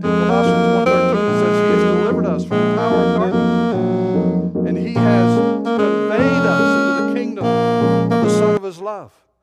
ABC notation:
X:1
M:3/4
L:1/8
Q:"Swing" 1/4=147
K:Ebdor
V:1 name="Tenor saxophone"
A, B,3 C A,- | A,4- A, z | A, B,2 G, B,2 | G,4 z2 |
[K:Bbm] B,3 B, A,2 | D4- D z | B,3 B, A,2 |]
V:2 name="Upright piano" clef=bass
F,,2 [F,,G,B,E] z [F,,G,B,E] z | B,,,2 [F,,G,B,E] z [F,,G,B,E] z | B,,,2 [F,,G,B,E] z [F,,G,B,E] z | B,,,2 [F,,G,B,E] z [F,,G,B,E] z |
[K:Bbm] [B,,,B,,]2 [A,B,D] z [A,B,D] z | [F,,,F,,]2 [A,B,D] z [A,B,D] z | B,,,2 [B,,F,A,D] z [B,,F,A,D] z |]